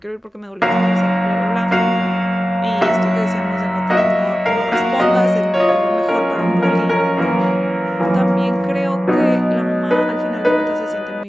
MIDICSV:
0, 0, Header, 1, 2, 480
1, 0, Start_track
1, 0, Key_signature, 6, "major"
1, 0, Tempo, 545802
1, 550, Time_signature, 4, 2, 24, 8
1, 9880, End_track
2, 0, Start_track
2, 0, Title_t, "Upright piano"
2, 0, Program_c, 0, 0
2, 543, Note_on_c, 0, 58, 66
2, 548, Note_on_c, 0, 30, 54
2, 549, Note_on_c, 0, 42, 53
2, 549, Note_on_c, 0, 66, 53
2, 554, Note_on_c, 0, 77, 70
2, 699, Control_c, 0, 64, 127
2, 1445, Note_off_c, 0, 58, 0
2, 1448, Note_off_c, 0, 66, 0
2, 1451, Note_off_c, 0, 77, 0
2, 1505, Note_on_c, 0, 58, 57
2, 1507, Note_on_c, 0, 66, 58
2, 1514, Note_on_c, 0, 77, 71
2, 2406, Note_off_c, 0, 58, 0
2, 2407, Note_off_c, 0, 66, 0
2, 2410, Note_off_c, 0, 77, 0
2, 2434, Note_off_c, 0, 30, 0
2, 2434, Note_off_c, 0, 42, 0
2, 2473, Note_on_c, 0, 58, 62
2, 2476, Note_on_c, 0, 30, 55
2, 2476, Note_on_c, 0, 42, 56
2, 2477, Note_on_c, 0, 66, 62
2, 2480, Note_on_c, 0, 76, 75
2, 2481, Control_c, 0, 64, 0
2, 2655, Control_c, 0, 64, 127
2, 3370, Note_off_c, 0, 58, 0
2, 3372, Note_off_c, 0, 66, 0
2, 3374, Note_off_c, 0, 76, 0
2, 3429, Note_on_c, 0, 58, 64
2, 3433, Note_on_c, 0, 66, 62
2, 3435, Note_on_c, 0, 75, 59
2, 3489, Note_off_c, 0, 75, 0
2, 3493, Note_on_c, 0, 76, 72
2, 3919, Note_on_c, 0, 77, 78
2, 3921, Note_on_c, 0, 70, 64
2, 4118, Note_off_c, 0, 30, 0
2, 4118, Note_off_c, 0, 42, 0
2, 4138, Note_off_c, 0, 58, 0
2, 4139, Note_off_c, 0, 66, 0
2, 4144, Note_off_c, 0, 77, 0
2, 4151, Note_on_c, 0, 58, 69
2, 4152, Note_on_c, 0, 66, 66
2, 4157, Note_on_c, 0, 77, 72
2, 4162, Control_c, 0, 64, 0
2, 4182, Note_off_c, 0, 76, 0
2, 4257, Control_c, 0, 64, 127
2, 4362, Note_off_c, 0, 70, 0
2, 4375, Note_off_c, 0, 58, 0
2, 4376, Note_off_c, 0, 66, 0
2, 4378, Note_off_c, 0, 77, 0
2, 4392, Note_on_c, 0, 42, 43
2, 4395, Note_on_c, 0, 75, 74
2, 4396, Note_on_c, 0, 54, 38
2, 4401, Control_c, 0, 64, 0
2, 4404, Note_on_c, 0, 58, 49
2, 4405, Note_on_c, 0, 66, 64
2, 4565, Control_c, 0, 64, 127
2, 4844, Note_off_c, 0, 66, 0
2, 4870, Note_on_c, 0, 73, 65
2, 4883, Note_on_c, 0, 65, 51
2, 4887, Note_off_c, 0, 75, 0
2, 4925, Note_on_c, 0, 75, 60
2, 4933, Note_off_c, 0, 73, 0
2, 4934, Note_off_c, 0, 65, 0
2, 4990, Note_off_c, 0, 75, 0
2, 5001, Note_on_c, 0, 73, 62
2, 5008, Note_on_c, 0, 65, 53
2, 5333, Note_off_c, 0, 65, 0
2, 5351, Note_on_c, 0, 70, 66
2, 5364, Note_off_c, 0, 73, 0
2, 5365, Note_on_c, 0, 61, 51
2, 5579, Note_off_c, 0, 42, 0
2, 5586, Note_off_c, 0, 58, 0
2, 5592, Note_on_c, 0, 42, 33
2, 5594, Note_on_c, 0, 53, 32
2, 5599, Note_on_c, 0, 58, 39
2, 5797, Note_off_c, 0, 70, 0
2, 5804, Note_off_c, 0, 61, 0
2, 5807, Note_off_c, 0, 42, 0
2, 5808, Note_off_c, 0, 53, 0
2, 5811, Note_off_c, 0, 58, 0
2, 5825, Note_on_c, 0, 70, 63
2, 5840, Note_on_c, 0, 61, 49
2, 5880, Note_off_c, 0, 70, 0
2, 5893, Note_off_c, 0, 61, 0
2, 6063, Note_on_c, 0, 70, 72
2, 6078, Note_on_c, 0, 61, 45
2, 6278, Note_off_c, 0, 54, 0
2, 6306, Note_on_c, 0, 42, 46
2, 6311, Note_on_c, 0, 52, 38
2, 6318, Note_on_c, 0, 58, 51
2, 6320, Control_c, 0, 64, 0
2, 6477, Control_c, 0, 64, 127
2, 7017, Note_off_c, 0, 42, 0
2, 7024, Note_off_c, 0, 52, 0
2, 7026, Note_off_c, 0, 58, 0
2, 7031, Note_on_c, 0, 42, 36
2, 7037, Note_on_c, 0, 52, 32
2, 7039, Note_on_c, 0, 58, 40
2, 7246, Note_off_c, 0, 42, 0
2, 7250, Note_off_c, 0, 52, 0
2, 7251, Note_off_c, 0, 58, 0
2, 7471, Note_off_c, 0, 70, 0
2, 7479, Note_off_c, 0, 61, 0
2, 7980, Note_on_c, 0, 47, 44
2, 7987, Note_on_c, 0, 54, 38
2, 7992, Note_on_c, 0, 63, 48
2, 7999, Control_c, 0, 64, 0
2, 8163, Control_c, 0, 64, 127
2, 8703, Note_off_c, 0, 63, 0
2, 8713, Note_on_c, 0, 71, 56
2, 8716, Note_on_c, 0, 63, 51
2, 9159, Note_off_c, 0, 63, 0
2, 9175, Note_off_c, 0, 71, 0
2, 9188, Note_on_c, 0, 71, 69
2, 9194, Note_on_c, 0, 63, 53
2, 9870, Note_off_c, 0, 47, 0
2, 9873, Note_off_c, 0, 54, 0
2, 9877, Note_off_c, 0, 63, 0
2, 9880, Note_off_c, 0, 71, 0
2, 9880, End_track
0, 0, End_of_file